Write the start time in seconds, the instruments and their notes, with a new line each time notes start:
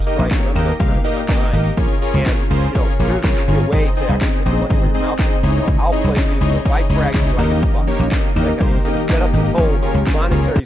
0.06 analog polysynth A#3 D#4 G4 A#4 D#5, open hi-hat, shaker
0.19 slap bass A#1, closed hi-hat, shaker
0.31 analog polysynth A#3 D#4 G4 A#4 C#5, kick, snare, clap, shaker
0.43 closed hi-hat, shaker
0.55 slap bass D#2, analog polysynth A#3 D#4 G4 A#4 D#5, open hi-hat, shaker
0.68 closed hi-hat, shaker
0.80 slap bass C2, analog polysynth A#3 D#4 G4 A#4 F5, kick, shaker
0.92 closed hi-hat, shaker
1.04 analog polysynth A#3 D#4 G4 A#4 D#5, open hi-hat, shaker
1.16 closed hi-hat, shaker
1.28 analog polysynth A#3 D#4 G4 A#4 D#5, kick, snare, clap, shaker
1.41 closed hi-hat, shaker
1.53 slap bass G#1, analog polysynth A#3 D#4 G4 A#4 D#5, open hi-hat, shaker
1.65 closed hi-hat, shaker
1.77 slap bass A#1, analog polysynth C#4 F4 G#4 A#4 C#5, kick, shaker
1.90 closed hi-hat, shaker
2.02 analog polysynth C#4 F4 G#4 A#4 C#5, open hi-hat, shaker
2.14 slap bass C#2, closed hi-hat, shaker
2.26 analog polysynth C#4 F4 G#4 A#4 C#5, kick, snare, clap, shaker
2.39 closed hi-hat, shaker
2.50 slap bass C#2, analog polysynth C#4 F4 G#4 A#4 C5, open hi-hat, shaker
2.63 closed hi-hat, shaker
2.75 analog polysynth C#4 F4 G#4 A#4 C#5, kick, shaker
2.87 closed hi-hat, shaker
2.99 slap bass A#1, analog polysynth C#4 F4 G#4 A#4 C#5, open hi-hat, shaker
3.12 closed hi-hat, shaker
3.24 slap bass C2, analog polysynth C#4 F4 G#4 A#4 C#5, kick, snare, clap, shaker
3.36 clap, closed hi-hat, shaker
3.48 slap bass G1, analog polysynth C#4 F4 G#4 A#4 C#5, open hi-hat, shaker
3.60 closed hi-hat, shaker
3.72 slap bass G#1, ambient pad G#3 C4 D#5, analog polysynth C4 D#4 G#4 C5 D#5, kick, shaker
3.85 closed hi-hat, shaker
3.97 analog polysynth C4 D#4 G#4 C5 D#5, open hi-hat, shaker
4.09 slap bass C2, closed hi-hat, shaker
4.21 analog polysynth C4 D#4 G#4 C5 D#5, kick, snare, clap, shaker
4.34 closed hi-hat, shaker
4.46 slap bass A#1, analog polysynth C4 D#4 G#4 C5 D#5, open hi-hat, shaker
4.58 closed hi-hat, shaker
4.70 slap bass G#1, analog polysynth C4 D#4 G#4 C5 D#5, kick, shaker
4.82 closed hi-hat, shaker
4.94 analog polysynth C4 D#4 G#4 C5 D#5, open hi-hat, shaker
5.07 closed hi-hat, shaker
5.19 analog polysynth C4 D#4 G#4 C5 D#5, kick, snare, clap, shaker
5.31 closed hi-hat, shaker
5.43 slap bass C#2, ambient pad E3 C#4, analog polysynth D#4 E4 G#4 C#5 D#5, open hi-hat, shaker
5.56 closed hi-hat, shaker
5.68 slap bass C#2, kick, shaker
5.80 closed hi-hat, shaker
5.92 analog polysynth D#4 E4 G#4 C#5 D#5, open hi-hat, shaker
6.04 slap bass C2, closed hi-hat, shaker
6.16 analog polysynth D#4 E4 G#4 C#5 D#5, kick, snare, clap, shaker
6.29 closed hi-hat, shaker
6.41 slap bass C#2, analog polysynth D#4 E4 G#4 C#5 D#5, open hi-hat, shaker
6.53 closed hi-hat, shaker
6.65 analog polysynth D#4 E4 G#4 C#5 D#5, kick, shaker
6.77 closed hi-hat, shaker
6.89 slap bass C#2, analog polysynth D#4 E4 G#4 C#5 D#5, open hi-hat, shaker
7.02 closed hi-hat, shaker
7.14 slap bass C#2, analog polysynth D#4 E4 G#4 C#5 D#5, kick, snare, clap, shaker
7.27 closed hi-hat, shaker
7.38 slap bass D#2, ambient pad D#3 A#3 G4, analog polysynth A#3 D#4 G4 A#4 D#5, open hi-hat, shaker
7.51 closed hi-hat, shaker
7.63 kick, shaker
7.75 closed hi-hat, shaker
7.87 analog polysynth A#3 D#4 G4 A#4 C#5, open hi-hat, shaker
7.99 slap bass A#1, closed hi-hat, shaker
8.11 analog polysynth A#3 D#4 G4 A#4 D#5, kick, snare, clap, shaker
8.24 closed hi-hat, shaker
8.36 slap bass D#2, analog polysynth A#3 D#4 G4 A#4 D#5, open hi-hat, shaker
8.48 closed hi-hat, shaker
8.60 slap bass C2, analog polysynth A#3 D#4 G4 A#4 C5, kick, shaker
8.73 closed hi-hat, shaker
8.85 analog polysynth A#3 D#4 G4 A#4 D#5, open hi-hat, shaker
8.97 closed hi-hat, shaker
9.09 analog polysynth A#3 D#4 G4 A#4 D#5, kick, snare, clap, shaker
9.22 closed hi-hat, shaker
9.33 slap bass G#1, analog polysynth A#3 D#4 G4 A#4 D#5, open hi-hat, shaker
9.46 closed hi-hat, shaker
9.58 slap bass A#1, analog polysynth C#4 F4 G#4 A#4 C#5, kick, shaker
9.70 closed hi-hat, shaker
9.82 analog polysynth C#4 F4 G#4 A#4 C#5, open hi-hat, shaker
9.94 slap bass C#2, closed hi-hat, shaker
10.06 analog polysynth C#4 F4 G#4 A#4 C#5, kick, snare, clap, shaker
10.19 closed hi-hat, shaker
10.31 slap bass C#2, analog polysynth C#4 F4 G#4 A#4 C#5, open hi-hat, shaker
10.43 closed hi-hat, shaker
10.55 slap bass D#2, analog polysynth D#4 F4 G4 A#4 D#5, kick, shaker